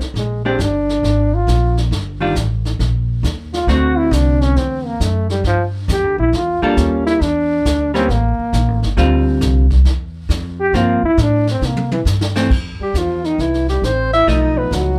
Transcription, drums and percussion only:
0.00 snare soft
0.15 brush sweep medium
0.15 snare soft
0.60 snare medium
0.60 hi-hat pedal soft
0.89 snare soft
1.04 brush sweep soft
1.04 snare soft
1.48 snare medium
1.48 hi-hat pedal medium
1.77 snare soft
1.92 brush sweep medium
1.92 snare medium
2.36 snare medium
2.36 hi-hat pedal medium
2.65 snare soft
2.80 brush sweep soft
2.80 snare soft
3.24 snare medium
3.24 hi-hat pedal medium
3.53 snare soft
3.68 brush sweep soft
3.68 snare medium
4.12 snare medium
4.12 hi-hat pedal medium
4.41 snare soft
4.56 brush sweep soft
4.56 snare soft
5.01 snare medium
5.01 hi-hat pedal medium
5.30 snare soft
5.44 brush sweep soft
5.44 snare soft
5.89 snare medium
5.89 hi-hat pedal medium
6.33 brush sweep soft
6.33 snare soft
6.77 snare medium
6.77 hi-hat pedal medium
7.07 snare soft
7.21 brush sweep medium
7.21 snare medium
7.65 snare medium
7.65 hi-hat pedal medium
7.95 snare soft
8.10 brush sweep soft
8.10 snare soft
8.53 snare medium
8.53 hi-hat pedal medium
8.83 snare soft
8.97 brush sweep medium
8.97 snare soft
9.41 snare medium
9.41 hi-hat pedal medium
9.70 kick medium
9.70 snare soft
9.85 brush sweep medium
9.85 snare soft
10.30 snare medium
10.30 hi-hat pedal medium
10.74 brush sweep soft
10.74 snare medium
11.18 snare medium
11.18 hi-hat pedal medium
11.47 snare soft
11.62 snare medium
11.77 high tom medium
11.92 high tom medium
12.06 snare medium
12.06 hi-hat pedal medium
12.21 snare medium
12.36 snare medium
12.50 brush sweep medium
12.50 kick medium
12.50 snare soft
12.50 crash medium
12.95 snare medium
12.95 hi-hat pedal medium
13.24 snare soft
13.39 brush sweep soft
13.39 snare soft
13.54 snare soft
13.68 snare soft
13.83 snare medium
13.83 hi-hat pedal medium
14.13 snare soft
14.28 brush sweep soft
14.28 snare soft
14.72 snare medium
14.72 hi-hat pedal medium

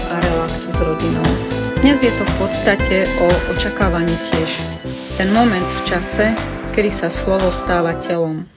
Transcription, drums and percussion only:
0.10 closed hi-hat medium
0.23 kick loud
0.23 snare loud
0.23 clap loud
0.23 closed hi-hat medium
0.36 closed hi-hat soft
0.48 open hi-hat loud
0.61 closed hi-hat medium
0.74 kick loud
0.74 closed hi-hat medium
0.87 closed hi-hat soft
1.00 open hi-hat loud
1.12 closed hi-hat medium
1.25 kick loud
1.25 snare loud
1.25 clap loud
1.25 closed hi-hat medium
1.38 closed hi-hat soft
1.51 open hi-hat loud
1.64 closed hi-hat medium
1.76 kick loud
1.76 closed hi-hat medium
1.90 closed hi-hat soft
2.02 open hi-hat loud
2.15 closed hi-hat medium
2.28 kick loud
2.28 snare loud
2.28 clap loud
2.28 closed hi-hat medium
2.41 closed hi-hat soft
2.54 open hi-hat loud
2.66 closed hi-hat medium
2.79 kick loud
2.79 closed hi-hat medium
2.92 closed hi-hat soft
3.05 open hi-hat loud
3.18 closed hi-hat medium
3.30 kick loud
3.30 snare loud
3.30 clap loud
3.30 closed hi-hat medium
3.43 closed hi-hat soft
3.56 kick medium
3.56 open hi-hat loud
3.69 closed hi-hat medium
3.82 kick loud
3.82 closed hi-hat medium
3.95 closed hi-hat soft
4.08 open hi-hat loud
4.20 closed hi-hat medium
4.33 snare loud
4.33 clap loud
4.33 closed hi-hat medium
4.46 snare soft
4.46 closed hi-hat soft
4.58 open hi-hat loud
4.72 closed hi-hat medium
5.35 clap loud
6.38 clap loud
7.40 clap loud

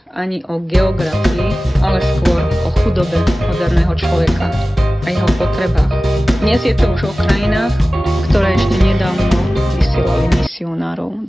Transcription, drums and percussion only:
0.74 kick loud
0.74 closed hi-hat medium
0.74 muted conga soft
0.99 open hi-hat medium
0.99 muted conga soft
0.99 high conga medium
1.12 closed hi-hat soft
1.24 kick loud
1.24 snare loud
1.24 clap medium
1.24 closed hi-hat medium
1.24 high conga medium
1.39 low conga medium
1.50 open hi-hat medium
1.50 muted conga soft
1.50 high conga medium
1.64 snare soft
1.64 closed hi-hat soft
1.75 kick loud
1.75 closed hi-hat medium
2.00 open hi-hat medium
2.00 muted conga soft
2.14 closed hi-hat soft
2.14 high conga medium
2.25 kick loud
2.25 snare loud
2.25 clap medium
2.25 closed hi-hat medium
2.25 high conga medium
2.51 open hi-hat medium
2.51 low conga medium
2.65 closed hi-hat soft
2.76 kick loud
2.76 closed hi-hat medium
3.00 open hi-hat medium
3.00 muted conga soft
3.00 high conga medium
3.15 closed hi-hat soft
3.27 kick medium
3.27 snare loud
3.27 clap medium
3.27 closed hi-hat medium
3.27 muted conga soft
3.27 high conga medium
3.39 low conga medium
3.52 open hi-hat medium
3.52 muted conga soft
3.52 high conga medium
3.66 snare soft
3.66 closed hi-hat soft
3.77 kick loud
3.77 closed hi-hat medium
4.01 open hi-hat medium
4.01 muted conga soft
4.16 closed hi-hat soft
4.16 high conga medium
4.28 kick loud
4.28 snare loud
4.28 clap medium
4.28 closed hi-hat medium
4.28 muted conga soft
4.28 high conga medium
4.52 open hi-hat medium
4.52 low conga medium
4.65 closed hi-hat soft
4.77 kick loud
4.77 closed hi-hat medium
4.77 muted conga soft
5.02 open hi-hat medium
5.02 high conga medium
5.16 closed hi-hat soft
5.27 kick loud
5.27 snare loud
5.27 clap medium
5.27 closed hi-hat medium
5.27 high conga medium
5.41 low conga medium
5.53 open hi-hat medium
5.53 high conga medium
5.66 closed hi-hat soft
5.77 kick loud
5.77 closed hi-hat medium
6.03 open hi-hat medium
6.16 closed hi-hat soft
6.16 high conga medium
6.28 kick loud
6.28 snare loud
6.28 clap medium
6.28 closed hi-hat medium
6.28 high conga medium
6.53 open hi-hat medium
6.53 muted conga soft
6.53 low conga medium
6.67 closed hi-hat soft
6.78 kick loud
6.78 closed hi-hat medium
6.78 muted conga soft
7.03 open hi-hat medium
7.03 muted conga soft
7.03 high conga medium
7.17 closed hi-hat soft
7.29 kick loud
7.29 snare loud
7.29 clap medium
7.29 closed hi-hat medium
7.29 muted conga soft
7.29 high conga medium
7.42 low conga medium
7.55 open hi-hat medium
7.55 muted conga soft
7.55 high conga medium
7.69 closed hi-hat soft
7.80 kick loud
7.80 closed hi-hat medium
7.80 muted conga soft
8.06 open hi-hat medium
8.18 closed hi-hat soft
8.18 high conga medium
8.29 kick loud
8.29 snare medium
8.29 muted conga soft
8.29 high conga medium
8.55 snare medium
8.55 low conga medium
8.71 snare medium
8.81 kick loud
8.81 crash medium
9.04 open hi-hat medium
9.04 high conga medium
9.19 closed hi-hat soft
9.31 kick loud
9.31 snare loud
9.31 clap medium
9.31 closed hi-hat medium
9.31 muted conga soft
9.31 high conga medium
9.43 low conga medium
9.56 open hi-hat medium
9.56 high conga medium
9.70 closed hi-hat soft
9.81 kick loud
9.81 closed hi-hat medium
10.05 open hi-hat medium
10.05 muted conga soft
10.20 closed hi-hat soft
10.20 high conga medium
10.30 kick loud
10.30 snare loud
10.30 clap medium
10.30 closed hi-hat medium
10.30 high conga medium

